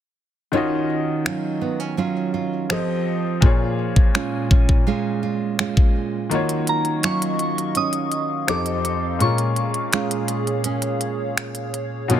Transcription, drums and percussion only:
1.26 finger snap medium
2.70 finger snap loud
3.42 kick loud
3.96 kick medium
4.15 finger snap medium
4.51 kick loud
4.69 kick medium
5.59 finger snap loud
5.77 kick loud
6.31 closed hi-hat medium
6.49 closed hi-hat soft
6.67 closed hi-hat medium
6.85 closed hi-hat soft
7.03 finger snap loud
7.03 closed hi-hat medium
7.22 closed hi-hat medium
7.39 closed hi-hat medium
7.58 closed hi-hat soft
7.75 closed hi-hat medium
7.93 closed hi-hat medium
8.12 closed hi-hat medium
8.48 finger snap loud
8.48 closed hi-hat medium
8.66 closed hi-hat soft
8.85 closed hi-hat medium
9.21 closed hi-hat medium
9.38 closed hi-hat soft
9.56 closed hi-hat medium
9.74 closed hi-hat soft
9.93 finger snap medium
9.93 closed hi-hat medium
10.11 closed hi-hat medium
10.28 closed hi-hat medium
10.47 closed hi-hat soft
10.64 closed hi-hat medium
10.82 closed hi-hat medium
11.01 closed hi-hat medium
11.38 finger snap loud
11.38 closed hi-hat medium
11.55 closed hi-hat soft
11.74 closed hi-hat medium
12.10 closed hi-hat medium

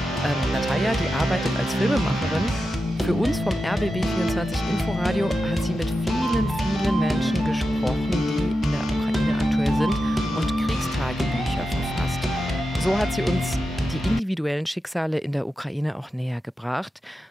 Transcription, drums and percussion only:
0.17 ride medium
0.43 kick loud
0.43 ride loud
0.68 ride medium
0.94 kick loud
0.94 ride loud
1.20 kick medium
1.20 ride medium
1.46 snare loud
1.46 ride loud
1.71 ride medium
1.97 kick medium
1.97 snare medium
2.10 high tom medium
2.22 mid tom loud
2.35 floor tom loud
2.48 kick loud
2.48 crash loud
2.74 kick medium
2.74 ride medium
3.00 kick loud
3.00 snare loud
3.00 ride medium
3.25 kick loud
3.25 ride medium
3.51 kick loud
3.51 ride loud
3.77 kick medium
3.77 ride medium
4.03 kick loud
4.03 snare loud
4.03 ride loud
4.28 kick medium
4.28 ride medium
4.54 kick loud
4.54 ride medium
4.80 kick medium
4.80 ride medium
5.05 kick loud
5.05 snare loud
5.05 ride loud
5.31 kick medium
5.31 ride medium
5.57 kick loud
5.57 ride loud
5.82 kick medium
5.82 ride medium
6.07 kick loud
6.07 snare loud
6.07 ride loud
6.33 kick medium
6.33 ride medium
6.59 kick loud
6.59 ride loud
6.85 kick medium
6.85 ride medium
7.10 kick loud
7.10 snare loud
7.10 ride loud
7.35 kick medium
7.35 ride medium
7.61 kick loud
7.61 ride loud
7.87 kick medium
7.87 ride medium
8.12 kick loud
8.12 snare loud
8.12 ride loud
8.38 kick medium
8.38 ride medium
8.64 kick loud
8.64 ride medium
8.89 kick medium
8.89 ride medium
9.14 kick loud
9.14 snare loud
9.14 ride medium
9.40 kick medium
9.40 ride medium
9.66 kick loud
9.66 ride loud
9.92 kick medium
9.92 ride medium
10.17 kick loud
10.17 snare loud
10.17 ride loud
10.42 kick medium
10.42 ride medium
10.69 kick loud
10.69 crash loud
10.94 kick loud
10.94 ride medium
11.20 kick loud
11.20 snare loud
11.20 ride loud
11.46 kick medium
11.46 ride medium
11.72 kick loud
11.72 ride loud
11.97 kick loud
11.97 ride medium
12.24 kick loud
12.24 snare loud
12.24 ride loud
12.49 kick medium
12.49 ride medium
12.75 kick loud
12.75 ride loud
13.01 kick medium
13.01 ride medium
13.27 kick loud
13.27 snare loud
13.27 ride medium
13.53 kick medium
13.53 ride medium
13.78 kick loud
13.78 ride loud
14.04 kick loud
14.04 ride medium

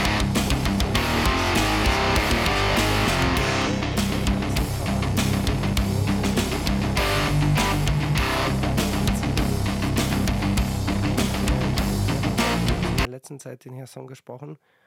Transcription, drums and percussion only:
0.05 kick medium
0.20 kick medium
0.35 snare loud
0.35 open hi-hat medium
0.50 kick loud
0.65 kick medium
0.80 kick medium
0.95 kick loud
0.95 open hi-hat medium
1.26 kick loud
1.55 snare loud
1.55 open hi-hat medium
1.86 kick loud
2.16 kick loud
2.16 open hi-hat medium
2.31 kick medium
2.46 kick medium
2.77 snare loud
2.77 open hi-hat medium
3.07 snare medium
3.22 floor tom loud
3.37 kick loud
3.37 crash medium
3.97 snare loud
3.97 open hi-hat medium
4.27 kick medium
4.57 kick medium
4.57 open hi-hat medium
5.17 snare loud
5.17 open hi-hat medium
5.47 kick medium
5.77 kick loud
5.77 open hi-hat medium
6.23 snare soft
6.37 snare loud
6.37 open hi-hat medium
6.67 kick medium
6.97 kick medium
6.97 open hi-hat medium
7.57 snare medium
7.57 open hi-hat soft
7.88 kick medium
8.18 kick loud
8.18 open hi-hat medium
8.78 snare loud
8.78 open hi-hat soft
9.07 kick medium
9.38 kick medium
9.38 open hi-hat medium
9.97 snare loud
9.97 open hi-hat soft
10.28 kick medium
10.57 kick loud
10.57 open hi-hat medium
11.18 snare loud
11.18 open hi-hat medium
11.48 kick medium
11.78 kick medium
11.78 open hi-hat medium
12.38 snare loud
12.38 open hi-hat soft
12.68 kick medium
12.98 kick loud
12.98 open hi-hat medium

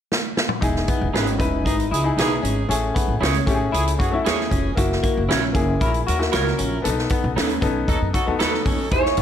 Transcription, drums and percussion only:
0.12 snare medium
0.37 snare medium
0.49 mid tom medium
0.62 kick medium
0.62 closed hi-hat medium
0.76 snare soft
0.88 kick medium
0.88 closed hi-hat medium
1.15 snare loud
1.15 closed hi-hat medium
1.27 closed hi-hat medium
1.40 kick medium
1.40 closed hi-hat medium
1.66 kick medium
1.66 closed hi-hat medium
1.80 closed hi-hat soft
1.94 closed hi-hat medium
2.18 snare loud
2.18 closed hi-hat medium
2.45 closed hi-hat medium
2.71 closed hi-hat medium
2.96 kick medium
2.96 closed hi-hat medium
3.23 snare loud
3.23 closed hi-hat medium
3.34 closed hi-hat medium
3.47 kick medium
3.47 closed hi-hat medium
3.74 closed hi-hat medium
3.88 closed hi-hat medium
4.00 kick medium
4.00 closed hi-hat medium
4.26 snare loud
4.26 closed hi-hat medium
4.41 snare soft
4.51 kick medium
4.51 closed hi-hat medium
4.77 kick medium
4.77 closed hi-hat medium
4.92 snare soft
5.03 kick medium
5.03 closed hi-hat medium
5.31 snare loud
5.31 closed hi-hat medium
5.55 kick medium
5.55 closed hi-hat medium
5.81 kick medium
5.81 closed hi-hat medium
5.94 closed hi-hat medium
6.08 closed hi-hat medium
6.21 snare soft
6.33 snare loud
6.33 closed hi-hat medium
6.47 snare soft
6.59 closed hi-hat medium
6.85 closed hi-hat medium
6.99 snare soft
7.10 kick medium
7.10 closed hi-hat medium
7.38 snare loud
7.38 closed hi-hat medium
7.49 closed hi-hat medium
7.62 kick medium
7.62 closed hi-hat medium
7.88 kick medium
7.88 closed hi-hat medium
8.14 kick medium
8.14 closed hi-hat medium
8.40 snare loud
8.40 closed hi-hat medium
8.54 snare soft
8.66 kick medium
8.66 open hi-hat soft
8.91 kick medium
8.91 closed hi-hat medium
9.05 snare soft
9.17 kick medium
9.17 closed hi-hat medium

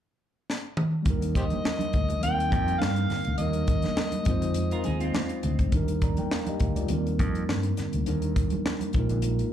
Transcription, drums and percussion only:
0.50 snare medium
0.77 mid tom medium
1.05 kick medium
1.05 closed hi-hat medium
1.05 low conga medium
1.22 closed hi-hat medium
1.22 muted conga soft
1.35 kick medium
1.35 closed hi-hat medium
1.50 closed hi-hat soft
1.50 high conga medium
1.64 snare loud
1.64 muted conga soft
1.79 closed hi-hat medium
1.79 muted conga soft
1.79 high conga medium
1.93 kick medium
1.93 closed hi-hat medium
2.09 closed hi-hat soft
2.09 low conga medium
2.21 closed hi-hat medium
2.21 high conga medium
2.40 closed hi-hat soft
2.50 kick medium
2.50 closed hi-hat medium
2.50 high conga medium
2.68 closed hi-hat soft
2.80 snare medium
2.80 high conga medium
2.96 closed hi-hat soft
2.96 muted conga soft
3.10 snare soft
3.10 open hi-hat soft
3.10 low conga medium
3.25 closed hi-hat soft
3.38 closed hi-hat medium
3.38 low conga medium
3.53 closed hi-hat soft
3.53 muted conga soft
3.67 kick medium
3.67 closed hi-hat medium
3.82 snare soft
3.82 closed hi-hat soft
3.82 high conga medium
3.96 snare loud
3.96 muted conga soft
4.12 closed hi-hat medium
4.12 high conga medium
4.25 kick loud
4.25 closed hi-hat medium
4.42 closed hi-hat medium
4.42 low conga medium
4.54 closed hi-hat medium
4.54 muted conga soft
4.54 high conga medium
4.71 closed hi-hat soft
4.71 muted conga soft
4.84 closed hi-hat medium
4.84 high conga medium
5.00 closed hi-hat soft
5.14 snare loud
5.14 muted conga soft
5.14 high conga medium
5.29 closed hi-hat soft
5.43 closed hi-hat medium
5.43 low conga medium
5.59 kick medium
5.59 closed hi-hat medium
5.72 kick medium
5.72 closed hi-hat medium
5.72 low conga medium
5.88 closed hi-hat medium
5.88 muted conga soft
6.02 kick medium
6.02 closed hi-hat medium
6.17 closed hi-hat soft
6.17 high conga medium
6.31 snare loud
6.46 closed hi-hat medium
6.46 muted conga soft
6.46 high conga medium
6.60 kick medium
6.60 closed hi-hat medium
6.76 closed hi-hat medium
6.76 low conga medium
6.88 closed hi-hat medium
6.88 muted conga soft
6.88 high conga medium
7.07 closed hi-hat soft
7.07 muted conga soft
7.19 kick medium
7.19 closed hi-hat medium
7.19 high conga medium
7.35 closed hi-hat soft
7.49 snare medium
7.49 high conga medium
7.63 closed hi-hat soft
7.63 muted conga soft
7.77 snare soft
7.77 closed hi-hat medium
7.77 low conga medium
7.93 closed hi-hat medium
8.06 closed hi-hat medium
8.06 muted conga soft
8.06 low conga medium
8.22 closed hi-hat soft
8.36 kick medium
8.36 closed hi-hat medium
8.50 closed hi-hat soft
8.50 high conga medium
8.66 snare loud
8.80 closed hi-hat medium
8.80 high conga medium
8.93 kick medium
8.93 closed hi-hat soft
9.09 closed hi-hat soft
9.09 low conga medium
9.22 closed hi-hat medium
9.22 muted conga soft
9.22 high conga medium
9.39 closed hi-hat soft
9.39 muted conga soft

